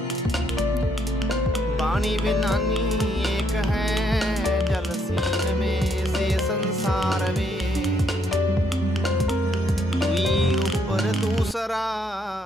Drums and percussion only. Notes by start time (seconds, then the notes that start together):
0.10 finger snap, closed hi-hat
0.15 closed hi-hat
0.18 closed hi-hat
0.25 kick
0.30 closed hi-hat
0.34 cross-stick
0.49 finger snap, closed hi-hat
0.58 finger snap, closed hi-hat
0.83 kick
0.98 finger snap, closed hi-hat
1.07 closed hi-hat
1.22 finger snap
1.31 cross-stick
1.46 kick
1.55 finger snap, closed hi-hat
1.79 finger snap
1.94 kick
2.04 closed hi-hat
2.19 finger snap
2.43 finger snap
2.47 closed hi-hat
2.52 kick, closed hi-hat
2.76 finger snap
2.91 closed hi-hat
3.00 finger snap, kick, closed hi-hat
3.25 cross-stick
3.40 finger snap
3.49 closed hi-hat
3.64 finger snap
3.68 kick
3.88 closed hi-hat
3.97 finger snap, closed hi-hat
4.12 kick
4.21 finger snap, cross-stick
4.36 closed hi-hat
4.46 closed hi-hat
4.61 finger snap
4.67 finger snap, kick
4.75 finger snap
4.85 finger snap, closed hi-hat
4.91 closed hi-hat
4.94 closed hi-hat
4.99 closed hi-hat
5.18 finger snap, kick, cross-stick
5.23 cross-stick
5.26 cross-stick
5.33 cross-stick, closed hi-hat
5.39 finger snap, cross-stick, closed hi-hat
5.42 closed hi-hat
5.47 closed hi-hat
5.82 kick, closed hi-hat
5.86 closed hi-hat
5.91 closed hi-hat
5.98 closed hi-hat
6.06 finger snap
6.15 cross-stick
6.30 kick, closed hi-hat
6.39 finger snap, closed hi-hat
6.63 finger snap
6.78 closed hi-hat
6.80 closed hi-hat
6.82 closed hi-hat
6.84 closed hi-hat
6.86 kick, closed hi-hat
7.02 finger snap
7.12 cross-stick
7.19 closed hi-hat
7.27 finger snap
7.36 kick, closed hi-hat
7.60 finger snap
7.75 closed hi-hat
7.84 finger snap, closed hi-hat
7.99 kick, closed hi-hat
8.09 cross-stick
8.24 closed hi-hat
8.33 finger snap, closed hi-hat
8.57 kick
8.72 finger snap, closed hi-hat
8.96 finger snap
9.05 cross-stick
9.20 kick, closed hi-hat
9.29 finger snap, closed hi-hat
9.54 finger snap
9.69 kick, closed hi-hat
9.78 closed hi-hat
9.93 finger snap
10.02 cross-stick
10.17 finger snap, closed hi-hat
10.26 kick, closed hi-hat
10.30 kick
10.34 kick
10.38 kick
10.41 kick
10.44 kick
10.46 kick
10.48 finger snap, kick
10.54 finger snap
10.58 finger snap
10.62 finger snap
10.65 finger snap, closed hi-hat
10.68 finger snap
10.70 finger snap
10.72 finger snap, kick
10.75 finger snap, closed hi-hat
10.99 cross-stick
11.14 finger snap, closed hi-hat
11.16 finger snap
11.18 finger snap
11.21 finger snap
11.23 finger snap, closed hi-hat
11.27 finger snap
11.30 finger snap
11.34 finger snap
11.38 finger snap, kick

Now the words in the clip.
ਬਾਣੀ ਬਿਨਾਨੀ ਏਕ ਹੈ, ਜਲ ਸੀਨ ਮੇ ਸੇ ਸੰਸਾਰ ਵੇ। ਦੁਈ ਉੱਪਰ ਦੂਸਰਾ,